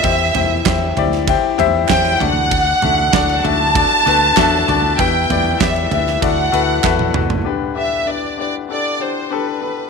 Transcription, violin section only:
X:1
M:4/4
L:1/8
Q:1/4=97
K:G
V:1 name="Violin section"
e3 z3 g f- | f3 a4- a | g2 e2 f3 z | z e d d d c B2 |]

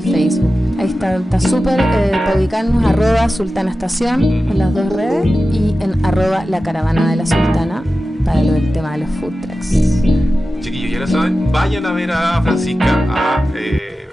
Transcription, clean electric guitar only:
X:1
M:4/4
L:1/16
Q:"Swing 16ths" 1/4=87
K:B
V:1 name="Clean electric guitar"
z8 z2 [F,CDA] z [F,CDA] z3 | z16 | z8 z2 [E,A,DG] z4 z | z16 |
z8 z2 [F,CDA] z [F,CDA] z3 |]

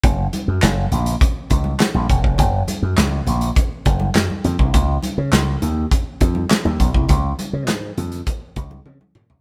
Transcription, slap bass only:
X:1
M:4/4
L:1/16
Q:1/4=102
K:Gblyd
V:1 name="Slap bass" clef=bass
G,,,2 z G,, G,,,2 B,,,2 z2 D,,2 z B,,, _F,,, =F,,, | G,,,2 z G,, D,,2 B,,,2 z2 G,,,2 G,, z F,, C,, | D,,2 z D, D,,2 E,,2 z2 F,,2 z E,, _C,, =C,, | D,,2 z D, A,,2 F,,2 z2 D,,2 D, z B,, C,, |]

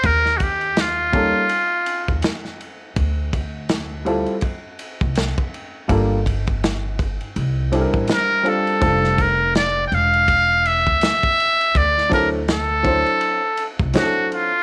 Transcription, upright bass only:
X:1
M:4/4
L:1/16
Q:"Swing 16ths" 1/4=82
K:Dm
V:1 name="Upright bass" clef=bass
_E,,6- E,, z4 E,, z4 | D,,6- D,, z4 C,,2 z3 | G,,,6- G,,, z C,,3 A,,, z4 | F,,,6 E,,,4- E,,, D,,2 z3 |
D,,6- D,, z4 C,, z4 |]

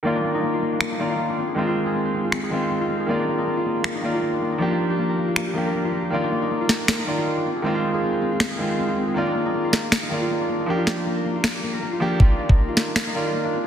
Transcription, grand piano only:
X:1
M:4/4
L:1/8
Q:"Swing 16ths" 1/4=158
K:Bbmix
V:1 name="Grand piano"
[E,B,Fd]4- [E,B,Fd] [E,B,Fd]2 z | [E,A,CF]4- [E,A,CF] [E,A,CF]3 | [E,B,Fd]4- [E,B,Fd] [E,B,Fd]3 | [F,B,DG]4- [F,B,DG] [F,B,DG]3 |
[E,B,Fd]4- [E,B,Fd] [E,B,Fd]2 z | [E,A,CF]4- [E,A,CF] [E,A,CF]3 | [E,B,Fd]4- [E,B,Fd] [E,B,Fd]3 | [F,B,DG]4- [F,B,DG] z2 [F,B,DG] |
[E,B,Fd]4- [E,B,Fd] [E,B,Fd]2 z |]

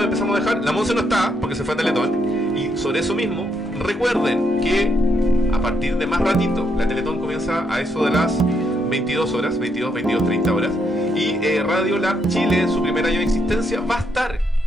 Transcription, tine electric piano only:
X:1
M:4/4
L:1/8
Q:"Swing 16ths" 1/4=117
K:Flyd
V:1 name="Tine electric piano"
[A,B,D^F]6- [A,B,DF] [_A,C_E=F]- | [_A,C_EF]8 | [A,CDF]8 | [A,CEG]6- [A,CEG] [A,B,D^F]- |
[A,B,D^F]6- [A,B,DF] [_A,C_E=F]- | [_A,C_EF]8 | [A,CDF]6 z2 |]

